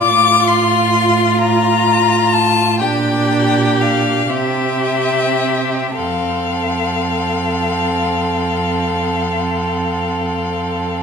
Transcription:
Already playing: viola F4
0.02 cello A2, violin F4 D6
0.47 violin C6
1.40 violin F4 A#5
2.33 violin A5
2.80 cello A#2, viola D4, violin G4 G5
3.81 violin F5
4.30 cello C3, viola C4, violin G4 E5
5.97 cello F2, viola C4, violin A4 F5

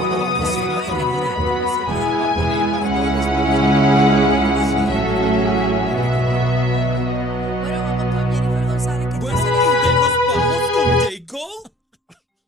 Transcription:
Already playing: viola section F#3 B3, violin section F#4 B4 D#6
0.39 cello section D#2, double bass section D#2, viola section F#3 B3, violin section F#4 B4
0.89 cello section D#2, double bass section D#2, viola section F#3 B3, violin section F#4 B4 B5
1.38 cello section D#2, double bass section D#2, viola section F#3 B3, violin section F#4 B4
1.87 double bass section E1, cello section E2, viola section G#3 B3, violin section E4 G#4 G#5
2.36 double bass section E1, cello section E2, viola section G#3 B3, violin section E4 G#4
2.85 double bass section C#2, cello section C#2, viola section G#3 C#4, violin section E4 G#4 F#5
4.90 double bass section A1, cello section A2, viola section F#3 C#4, violin section F#4 A4 E5
5.44 violin section G#4
5.95 double bass section B1, cello section B2, viola section F#3 B3, violin section F#4 E5
7.06 viola section F#3 B3, violin section F#4 D#5
9.30 double bass section E1, cello section E2, violin section G#4 B5, viola section B4
9.84 double bass section E1, cello section E2, violin section B4
10.35 double bass section E1, cello section E2, viola section G#4, violin section G#5
10.86 double bass section E1, cello section E2

